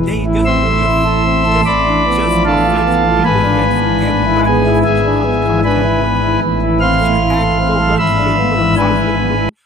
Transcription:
<<
  \new Staff \with { instrumentName = "Pipe organ" } { \time 4/4 \key e \phrygian \tempo 4 = 76 << { r8 <e'' c''' e'''>4. <d'' b'' d'''>4 <a' f'' a''>4 | <b' gis'' b''>4. <gis' gis''>8 <gis' e'' gis''>4 <b' gis'' b''>4 | r8 <f'' c''' f'''>4. <e'' b'' e'''>4 <b' gis'' b''>4 | } \\ { a,16 e'16 c'16 a16 e'16 a'16 c'16 a'16 a,16 d'16 b16 f16 d'16 f'16 b16 f'16 | gis,16 d'16 b16 e16 d'16 e'16 b16 e'16 gis,16 d'16 b16 e16 d'16 e'16 b16 e'16 | a,16 e'16 c'16 a16 e'16 a'16 c'16 a'16 gis,16 d'16 b16 e16 d'16 e'16 b16 e'16 | } >> }
  \new Staff \with { instrumentName = "Pipe organ" } { \clef bass \time 4/4 \key e \phrygian a,,2 a,,2 | gis,,2 gis,,2 | a,,2 gis,,2 | }
>>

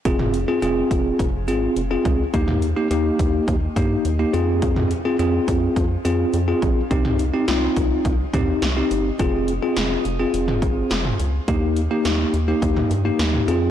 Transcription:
<<
  \new Staff \with { instrumentName = "Tine electric piano" } { \time 4/4 \key f \minor \tempo 4 = 105 <c' f' aes'>8 r16 <c' f' aes'>16 <c' f' aes'>4 r8 <c' f' aes'>8 r16 <c' f' aes'>8 r16 | <bes ees' g'>8 r16 <bes ees' g'>16 <bes ees' g'>4 r8 <bes ees' g'>8 r16 <bes ees' g'>16 <c' f' aes'>8~ | <c' f' aes'>8 r16 <c' f' aes'>16 <c' f' aes'>4 r8 <c' f' aes'>8 r16 <c' f' aes'>8 r16 | <c' ees' g'>8 r16 <c' ees' g'>16 <c' ees' f'>4 r8 <c' ees' g'>8 r16 <c' ees' g'>8 r16 |
<c' f' aes'>8 r16 <c' f' aes'>8. r16 <c' f' aes'>4. r8. | <bes ees' g'>8 r16 <bes ees' g'>8. r16 <bes ees' g'>8. r16 <bes ees' g'>8. <c' f' aes'>8 | }
  \new Staff \with { instrumentName = "Analog synth bass" } { \clef bass \time 4/4 \key f \minor f,,4 f,,8 f,,8 f,,8 aes,,8 f,,8 des,8 | ees,4 ees,8 ees,8 ees,8 g,8 ees,8 f,8~ | f,4 f,8 f,8 f,8 f,8 f,8 bes,,8 | c,4 c,8 c,8 c,8 ees,8 c,8 g,,8 |
f,,4 f,,8 f,,8 f,,8 aes,,8 f,,8 des,8 | ees,4 ees,8 ees,8 ees,8 g,8 ees,8 f,8 | }
  \new DrumStaff \with { instrumentName = "Drums" } \drummode { \time 4/4 <hh bd>16 toml16 hh8 hh8 <hh bd>8 <hh bd>8 hh8 hh8 <hh bd>8 | <hh bd>16 toml16 hh8 hh8 <hh bd>8 <hh bd>8 <hh bd>8 hh8 hh8 | <hh bd>16 toml16 hh8 hh8 <hh bd>8 <hh bd>8 hh8 hh8 <hh bd>8 | <hh bd>16 toml16 hh8 <hh sn>8 <hh bd>8 <hh bd>8 <hh bd toml>8 <hh sn>8 hh8 |
<hh bd>8 hh8 <hh sn>8 hh8 hh16 toml16 <hh bd>8 <hh sn>16 toml16 hh8 | <hh bd>8 hh8 <hh sn>8 hh8 <hh bd>16 toml16 hh8 <hh sn>16 toml16 hh8 | }
>>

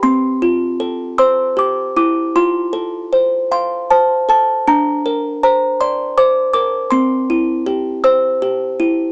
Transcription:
\new Staff \with { instrumentName = "Music box" } { \time 6/8 \key f \major \tempo 4. = 52 << { c'''4. <c''' e'''>8 d'''8 d'''8 | c'''4. c'''8 a''8 a''8 | bes''4 bes''8 c'''8 d'''8 d'''8 | c'''4. e'''4. | } \\ { c'8 f'8 a'8 c''8 g'8 e'8 | f'8 a'8 c''8 f''8 c''8 a'8 | d'8 bes'8 c''8 d''8 c''8 bes'8 | c'8 e'8 g'8 c''8 g'8 e'8 | } >> }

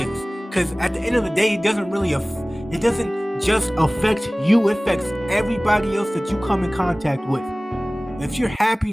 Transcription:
<<
  \new Staff \with { instrumentName = "Alto saxophone" } { \time 4/4 \key e \dorian \tempo 4 = 84 g'8 r8 e'2~ e'8 r8 | g'4 b'4 cis''4 b'4 | a'4 g'8 r8 fis'4. r8 | }
  \new Staff \with { instrumentName = "Tine electric piano" } { \time 4/4 \key e \dorian <g b cis' e'>8. <g b cis' e'>8. <a cis' d' a'>8. <a cis' d' fis'>8 <a cis' d' fis'>8 <a cis' d' fis'>8. | <g b d' fis''>8. <g b d' e'>8. <gis cis' d' gis'>8. <gis cis' d' fis'>8 <gis cis' d' fis'>8 <gis cis' d' fis'>8. | <g b cis' e'>8. <g b cis' e'>8. <a cis' d' a'>8. <a cis' d' fis'>8 <a cis' d' fis'>8 <a cis' d' fis'>8. | }
  \new Staff \with { instrumentName = "Analog synth bass" } { \clef bass \time 4/4 \key e \dorian e,,16 r8 b,,8. a,,16 r4 e,,4~ e,,16 | e,,16 r8 b,,8. e,,16 r4 b,,8. e,,16 e,,16 | e,,16 r8 b,,8. a,,16 r4 e,,8. e,,16 e,,16 | }
>>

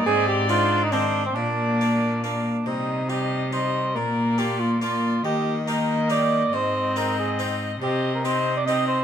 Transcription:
<<
  \new Staff \with { instrumentName = "Violin" } { \time 3/4 \key c \minor \tempo 4 = 140 d''2 c''4 | d''2~ d''8 r8 | ees''4 ees''4 ees''4 | d''2 d''4 |
ees''4 ees''2 | ees''2. | ees''4 ees''4 ees''4 | }
  \new Staff \with { instrumentName = "Cor anglais" } { \time 3/4 \key c \minor aes'8 g'8 f'8. ees'16 d'8. c'16 | d'2 d'4 | ees'4 g'4 c''4 | bes'4 g'8 f'8 f'4 |
g'4 bes'4 d''4 | c''4 bes'8 aes'8 r4 | g'8. bes'16 c''8. d''16 ees''8 c''8 | }
  \new Staff \with { instrumentName = "Harpsichord" } { \time 3/4 \key c \minor r4 <aes c' ees'>4 <ees aes c'>4 | r4 <bes d'>4 <bes d'>4 | r4 ees'4 ees'4 | r4 <bes d' f'>4 <bes d' f'>4 |
r4 <bes ees' g'>4 <bes ees' g'>4 | r4 <c' ees' aes'>4 <c' ees' aes'>4 | r4 <c' ees' g'>4 <c' ees' g'>4 | }
  \new Staff \with { instrumentName = "Harpsichord" } { \clef bass \time 3/4 \key c \minor aes,2. | bes,2~ bes,8 r8 | c2. | bes,2. |
ees2. | aes,2. | c2. | }
  \new Staff \with { instrumentName = "Viola" } { \time 3/4 \key c \minor c'4 d'4 c'4 | bes2~ bes8 r8 | g4 g4 g4 | bes2 bes4 |
bes4 bes2 | c'2. | c'4 c'4 c'4 | }
  \new Staff \with { instrumentName = "Cello" } { \clef bass \time 3/4 \key c \minor aes,2. | bes,2~ bes,8 r8 | c2. | bes,2. |
ees2. | aes,2. | c2. | }
>>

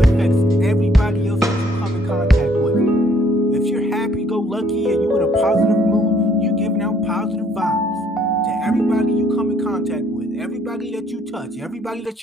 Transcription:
<<
  \new Staff \with { instrumentName = "Tine electric piano" } { \time 6/8 \key a \major \tempo 4. = 41 << { <a' cis''>16 r2 <b' d''>16 <gis' b'>16 <e' gis'>16~ | <e' gis'>16 r4. r16 <e' gis'>16 <gis' b'>16 cis''16 <cis'' e''>16~ | <cis'' e''>16 r4. r16 a''8 fis''8 | r2. | } \\ { <gis, fis b d' e' g' gis'>2. | <gis b cis' e' fis' gis'>2. | <fis gis a cis' e'>2. | <a b cis' e' gis'>2. | } >> }
  \new DrumStaff \with { instrumentName = "Drums" } \drummode { \time 6/8 <hh bd>8 hh8 <hh bd>8 <hh ss>8 hh8 <hh bd>8 | r4. r4. | r4. r4. | r4. r4. | }
>>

